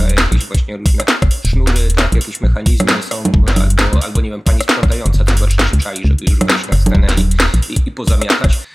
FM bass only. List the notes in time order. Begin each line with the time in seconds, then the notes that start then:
Already playing: D#1
0.32 A#1
1.22 F#1
1.45 D#1
1.53 D#1
2.12 A#1
2.43 A#1
3.34 F#1
3.93 C#2
4.83 A1
5.06 F#1
5.14 F#1
5.73 C#2
6.04 C#2
6.72 F#1
6.95 D#1
7.54 A#1
8.44 F#1